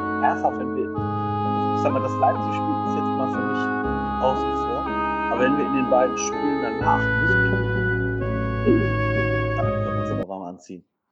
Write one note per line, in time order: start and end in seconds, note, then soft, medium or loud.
0.00 0.03 A3 soft
0.00 0.46 A3 soft
0.00 0.03 D#4 soft
0.00 0.46 D#4 soft
0.00 0.69 F#4 medium
0.51 0.93 A3 soft
0.51 0.93 D#4 soft
0.95 1.42 G#2 medium
0.95 1.91 G#4 medium
1.44 1.86 G#3 soft
1.44 1.86 C4 soft
1.44 1.86 D#4 soft
1.89 2.33 G#3 soft
1.89 2.33 C4 soft
1.89 2.33 D#4 soft
1.89 2.37 C5 medium
2.36 2.82 G#3 soft
2.36 2.82 C4 soft
2.36 2.82 D#4 soft
2.36 3.35 G#4 medium
2.86 3.30 G#3 soft
2.86 3.30 C4 soft
2.86 3.31 D#4 soft
3.34 3.80 G#3 soft
3.34 3.79 C4 soft
3.34 3.80 D#4 soft
3.34 3.83 F#4 medium
3.83 4.33 C#2 medium
3.83 4.88 G#4 medium
4.36 4.84 G#3 soft
4.36 4.84 C#4 soft
4.36 4.84 E4 soft
4.87 5.34 G#3 soft
4.87 5.35 C#4 soft
4.87 5.39 D#4 medium
4.87 5.35 E4 soft
5.38 5.82 G#3 soft
5.38 5.82 C#4 soft
5.38 5.83 E4 soft
5.38 6.34 G#4 medium
5.87 6.29 G#3 soft
5.87 6.30 C#4 soft
5.87 6.30 E4 soft
6.32 6.77 G#3 soft
6.32 6.77 C#4 soft
6.32 6.77 E4 soft
6.32 6.80 A4 medium
6.81 7.26 A1 medium
6.81 7.92 B4 medium
7.28 7.70 F#3 soft
7.28 7.70 C#4 soft
7.28 7.71 F#4 soft
7.74 8.17 F#3 soft
7.74 8.17 C#4 soft
7.74 8.18 F#4 soft
8.21 8.67 A1 medium
8.21 9.58 C#5 medium
8.69 9.12 D#3 soft
8.69 9.12 D#4 soft
8.69 9.12 F#4 soft
9.16 9.58 D#3 soft
9.16 9.59 D#4 soft
9.16 9.59 F#4 soft
9.62 10.08 G#2 soft
9.62 10.23 D#5 medium
10.11 10.23 D#3 soft
10.11 10.23 C4 soft
10.11 10.23 D#4 soft